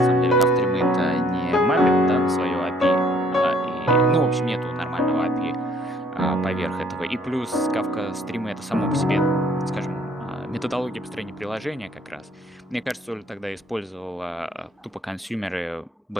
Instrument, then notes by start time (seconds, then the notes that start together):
grand piano
Already playing: B2 C#4 F#4
0.31 B4
0.80 F#3 B3 C#4
1.53 G#4
1.77 F#2 C#4 F#4
2.81 F#3 B3 C#4 C#5
3.34 C#5
3.87 B2 D#4 B4
4.98 B3 C#4 D#4
6.19 F#2
7.52 B3 C#4 D#4
8.74 B1
8.82 F#2
8.91 C#3
8.99 F#3
9.09 D#4
9.17 B4